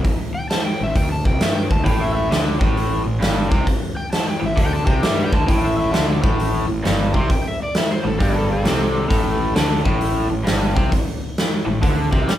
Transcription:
0.05 kick, open hi-hat
0.35 G5
0.50 A5, snare, open hi-hat
0.66 G5
0.81 A1 E5
0.96 D2 G5, kick, open hi-hat
1.12 A5
1.25 C2 G5, kick
1.40 G2 E5, snare, open hi-hat
1.55 G5
1.70 D2 A5, kick
1.85 A1 A2 G5, kick, open hi-hat
2.01 E5
2.15 E5
2.31 D2 D3, snare, open hi-hat
2.60 A1 A2, kick
2.77 open hi-hat
3.05 A1 A2
3.21 G1 G2, snare, open hi-hat
3.49 C2 C3, kick
3.67 kick, open hi-hat
3.97 G5
4.12 A5, snare, open hi-hat
4.30 G5
4.41 A1 A2
4.46 E5
4.56 D2 D3, kick, open hi-hat
4.62 G5
4.76 A5
4.86 C2 C3, kick
4.91 G5
5.02 G2 G3 E5, snare, open hi-hat
5.21 G5
5.31 D2 D3, kick
5.37 A5
5.47 A1 A2 G5, kick, open hi-hat
5.64 E5
5.79 E5
5.93 D2 D3, snare, open hi-hat
6.22 A1 A2, kick
6.39 open hi-hat
6.68 A1 A2
6.84 G1 G2, snare, open hi-hat
7.13 C2 C3 C6, kick
7.30 G5, kick, open hi-hat
7.48 E5
7.63 D5
7.74 E5, snare, open hi-hat
7.91 C5
8.04 A1 A2 A4
8.19 G1 G2 G4, kick, open hi-hat
8.39 A4
8.53 A4
8.64 C2 C3, snare, open hi-hat
9.09 A1 A2, kick, open hi-hat
9.56 D2 D3, snare, open hi-hat
9.85 A1 A2, kick
10.01 open hi-hat
10.30 A1 A2
10.44 G1 G2, snare, open hi-hat
10.74 C2 C3, kick
10.92 kick, open hi-hat
11.38 snare, open hi-hat
11.66 A1 A2
11.83 D2 D3, kick, open hi-hat
12.12 C2 C3, kick
12.28 G2 G3, snare, open hi-hat

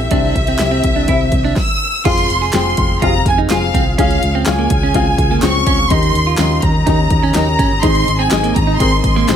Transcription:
Already playing: C3 E3 G3 C4 E4 G4 A4 E5
0.11 C2 C3 C4 D4 G4 E5, kick, closed hi-hat
0.36 C2, kick, closed hi-hat
0.47 C4, closed hi-hat
0.59 C2 C4 G4 E5, snare, clap, closed hi-hat
0.71 C4
0.84 C2, kick, closed hi-hat
0.96 D4
1.08 C2 C4 E4 G4 E5, kick, closed hi-hat
1.32 C2, kick, closed hi-hat
1.44 D4, snare
1.56 E6, kick, snare
2.04 F1 C3 F3 G#3 C4 F4 G#4 F5, kick, closed hi-hat, crash
2.09 C6
2.18 closed hi-hat
2.30 F1, closed hi-hat
2.42 G#4
2.53 F1 C4 F4 G#4 G5, snare, clap, closed hi-hat
2.57 C6
2.77 F1, kick, closed hi-hat
3.02 F1 C4 F4 G4 F5 A#5, kick, closed hi-hat
3.09 G#4
3.26 F1 G#5, kick, closed hi-hat
3.38 D#4
3.50 F1 C4 F4 G#4 F5 G#5, snare, clap, closed hi-hat
3.74 C2 C4, kick, closed hi-hat
3.97 C#2 C#3 C#4 F4 G#4 F5, kick, closed hi-hat
4.11 closed hi-hat
4.23 C#2, closed hi-hat
4.35 C4
4.46 C#2 C#4 F4 G#4 F5 G#5, snare, clap, closed hi-hat
4.59 A#3
4.70 C#2, kick, closed hi-hat
4.83 C#4
4.94 C#2 C4 C#4 F4 G#4 F5, kick, closed hi-hat
5.18 C#2, kick, closed hi-hat
5.31 A#3
5.42 C#2 C4 C#4 F4 G#4 C#6, snare, clap, closed hi-hat
5.66 C#2 C#4, kick, closed hi-hat
5.90 D#2 C#3 D#3 G3 A#3 C#4 D#4 G4 A#4 D#5 C6, kick, closed hi-hat
6.03 closed hi-hat
6.14 D#2, closed hi-hat
6.27 F4
6.38 D#2 C#4 G4 A#4 D#5 C6, snare, clap, closed hi-hat
6.62 D#2 A#5, kick, closed hi-hat
6.86 D#2 C#4 D#4 G4 A#4 D#5, kick, closed hi-hat
7.10 D#2, kick, closed hi-hat
7.23 C#4
7.34 D#2 C#4 D#4 G4 A#4 D#5 A#5, snare, clap, closed hi-hat
7.59 G1 C#4, kick, closed hi-hat
7.83 G#1 G#2 C3 D#3 G#3 C4 D#4 G#4 D#5 C6, kick, closed hi-hat
7.95 closed hi-hat
8.08 G#1, closed hi-hat
8.19 C4 G#5
8.31 G#1 C4 D#4 G#4 D#5, snare, clap, closed hi-hat
8.44 A#3, closed hi-hat
8.56 G#1 A#5, kick, closed hi-hat
8.67 D#4
8.80 G#1 C4 D#4 G#4 A#4 C6, kick, closed hi-hat
9.03 G#1 C6, kick, closed hi-hat
9.16 A#3, snare
9.28 G#1 C4 D#4 G#4 C5, snare, clap, closed hi-hat

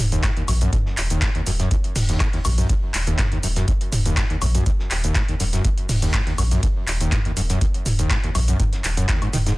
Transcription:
0.00 D#1
0.12 D#2, closed hi-hat, shaker
0.23 A#2, kick, snare, clap, closed hi-hat, high woodblock, shaker
0.37 D#2, closed hi-hat
0.48 A#1 F#2, open hi-hat, high woodblock, shaker
0.61 F#2, closed hi-hat, shaker
0.73 D#2, kick, closed hi-hat, mid tom, shaker
0.86 snare
0.97 D#1, clap, open hi-hat, shaker
1.10 D#2, closed hi-hat, shaker
1.22 A#2, kick, snare, clap, closed hi-hat, shaker
1.35 D#2, closed hi-hat
1.47 D#1 F#2, snare, open hi-hat, shaker
1.59 F#2, snare, closed hi-hat, shaker
1.71 D#2, kick, closed hi-hat, shaker
1.84 closed hi-hat
1.96 D#1, snare, mid tom, open hi-hat, shaker
2.09 D#2, closed hi-hat, shaker
2.20 A#2, kick, snare, clap, closed hi-hat, high woodblock, shaker
2.33 D#2, snare, closed hi-hat
2.45 A#1 F#2, open hi-hat, high woodblock, shaker
2.58 F#2, closed hi-hat, shaker
2.69 D#2, kick, closed hi-hat, shaker
2.94 D#1, clap, open hi-hat, shaker
3.07 D#2, closed hi-hat, shaker
3.19 A#2, kick, snare, clap, closed hi-hat, mid tom, shaker
3.32 D#2, closed hi-hat
3.43 D#1 F#2, open hi-hat, shaker
3.56 F#2, snare, closed hi-hat, shaker
3.68 D#2, kick, closed hi-hat, shaker
3.81 closed hi-hat
3.92 D#1, snare, mid tom, open hi-hat, shaker
4.06 D#2, closed hi-hat, shaker
4.17 A#2, kick, snare, clap, closed hi-hat, high woodblock, shaker
4.30 D#2, closed hi-hat
4.42 A#1 F#2, open hi-hat, high woodblock, shaker
4.55 F#2, closed hi-hat, shaker
4.66 D#2, kick, closed hi-hat, shaker
4.79 snare
4.91 D#1, clap, open hi-hat, shaker
5.04 D#2, closed hi-hat, shaker
5.15 A#2, kick, snare, clap, closed hi-hat, shaker
5.28 D#2, closed hi-hat
5.40 D#1 F#2, snare, open hi-hat, shaker
5.53 F#2, snare, closed hi-hat, shaker
5.65 D#2, kick, closed hi-hat, shaker
5.78 closed hi-hat
5.89 D#1, snare, mid tom, open hi-hat, shaker
6.02 D#2, closed hi-hat, shaker
6.14 A#2, kick, snare, clap, closed hi-hat, high woodblock, shaker
6.27 D#2, snare, closed hi-hat
6.38 A#1 F#2, open hi-hat, high woodblock, shaker
6.51 F#2, closed hi-hat, shaker
6.63 D#2, kick, closed hi-hat, shaker
6.87 D#1, clap, open hi-hat, shaker
7.01 D#2, closed hi-hat, shaker
7.12 A#2, kick, snare, clap, closed hi-hat, mid tom, shaker
7.25 D#2, closed hi-hat
7.37 D#1 F#2, open hi-hat, shaker
7.50 F#2, snare, closed hi-hat, shaker
7.61 D#2, kick, closed hi-hat, shaker
7.74 closed hi-hat
7.85 D#1, snare, mid tom, open hi-hat, shaker
7.99 D#2, closed hi-hat, shaker
8.10 A#2, kick, snare, clap, closed hi-hat, high woodblock, shaker
8.23 D#2, closed hi-hat
8.35 A#1 F#2, open hi-hat, high woodblock, shaker
8.48 F#2, closed hi-hat, shaker
8.60 D#2, kick, closed hi-hat, mid tom, shaker
8.73 snare, closed hi-hat
8.84 D#1, clap, open hi-hat, shaker
8.97 F#2, closed hi-hat, shaker
9.08 D#2, kick, snare, clap, closed hi-hat, shaker
9.22 G#2, closed hi-hat, high woodblock
9.33 D#1 D#3, snare, mid tom, open hi-hat, shaker
9.46 G#2, snare, closed hi-hat, shaker

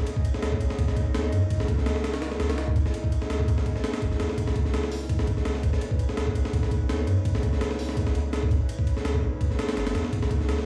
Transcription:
Already playing: C#4 D#4 E4 D#5
0.07 ride
0.16 kick
0.25 ride
0.34 snare
0.43 C#2, snare, ride
0.52 kick
0.61 ride
0.70 snare
0.79 C#2, kick, ride
0.88 snare
0.96 kick, ride
1.14 C#2, snare, ride
1.32 F#2, ride
1.50 C#2, kick, ride
1.60 snare
1.68 kick, ride
1.78 snare
1.86 C#2, snare, ride
1.96 snare
2.04 snare, ride
2.14 snare, ride
2.22 snare, ride
2.32 snare
2.40 C#2, snare, ride
2.50 snare, ride
2.58 snare, ride
2.68 kick
2.76 G#1, kick, ride
2.86 snare
2.94 ride
3.04 kick
3.12 ride
3.22 snare
3.30 C#2, snare, ride
3.40 kick
3.48 kick, ride
3.58 snare
3.66 C#2, kick, ride
3.76 snare
3.84 snare, ride
3.94 snare, ride
4.02 G#1, kick, ride
4.12 G#1, snare
4.20 E2, snare, ride
4.30 snare
4.38 C#2 B4, kick, ride
4.47 snare
4.56 kick, ride
4.65 snare
4.74 C#2, snare, ride
4.83 snare
4.92 open hi-hat
5.09 kick, ride
5.19 snare
5.27 C#2, kick, ride
5.37 snare
5.45 snare, ride
5.55 snare
5.63 G#1, kick, ride
5.73 snare
5.81 ride
5.91 kick
5.99 ride
6.09 snare
6.17 C#2, snare, ride
6.27 kick
6.35 ride
6.45 snare
6.53 C#2, kick, ride
6.63 snare
6.71 kick, ride
6.89 C#2, snare, ride
7.07 F#2, ride
7.25 C#2, kick, ride
7.35 snare
7.43 kick, ride
7.53 snare
7.61 C#2, snare, ride
7.71 snare
7.79 open hi-hat
7.89 snare
7.97 kick, ride
8.07 snare
8.15 C#2, ride
8.33 snare, ride
8.43 kick
8.51 G#1, kick, ride
8.69 ride
8.79 kick
8.87 ride
8.97 snare
9.05 C#2, snare, ride
9.15 kick
9.41 C#2, kick, ride
9.51 snare
9.59 snare, ride
9.69 snare, ride
9.77 G#1, snare, ride
9.86 G#1, snare, ride
9.95 E2, snare, ride
10.05 snare
10.13 C#2 G#4, kick, ride
10.22 snare
10.31 kick, ride
10.41 snare
10.48 C#2, snare, ride
10.58 snare

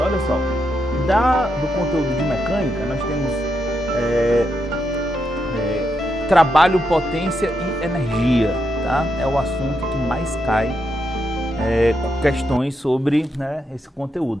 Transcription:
Already playing: C2 G2 G3 A3 C4 F4 G4 C5 G5
0.08 G4
0.28 C4
0.49 G3 F4
0.71 A3
0.92 G3 C4 E4
1.13 C4 F4
1.33 G1 G2 D4 G4 D5 A#5
1.54 D4 D5
1.75 F4 G4 G5
1.96 D4 G4
2.18 G3 C4 G4 E5
2.39 A3 D5
2.60 G3 G4 D5
2.81 D4 D5
3.00 D3 A#3 G4 D6
3.23 D4 A#4
3.44 G4 A#4
3.67 D4 G4
3.88 G3 D4 A4 E6
4.09 A3
4.30 G3 C4 G4
4.51 D4 A#4
4.71 F1 F2 D4 F4 D5 F6
4.93 D4 A4
5.14 C4 A4 C5 D5
5.35 D4
5.57 A3 D4 A4 D5
5.78 A#3 A4
5.99 A3 D4 E4 E5
6.20 D4 A4
6.41 F2 D4 G4 F5 D6
6.63 A3 F4
6.83 F4 A4
7.04 D4
7.25 A3 E4 D5 E6
7.48 A#3
7.68 A3 D4
7.90 D4 F4
8.11 A1 E4 G4 A4 E5 D6
8.33 C4 E5
8.54 D4 G4 G5
8.75 C4 A4
8.97 G3 C4 E4
9.19 A3 E5
9.39 G3 D4 F4 A4
9.60 C4 E5
9.82 E2 E4 G4 A4 E5 C6
10.03 C4 C5
10.24 D4 G4
10.46 C4 A4
10.69 G3 C4 E4 G5
10.91 A3
11.15 G3 E4 A4
11.36 C4 C5
11.59 C2 C4 F4 F5 A5
11.82 C4 G4
12.05 G4 C5
12.28 C4
12.51 G3 A4 G5

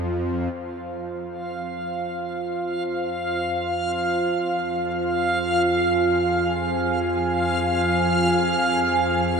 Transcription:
Already playing: F2 F3 F4 C5 F5 A#5
0.53 F2 F3 F5
4.14 G#5

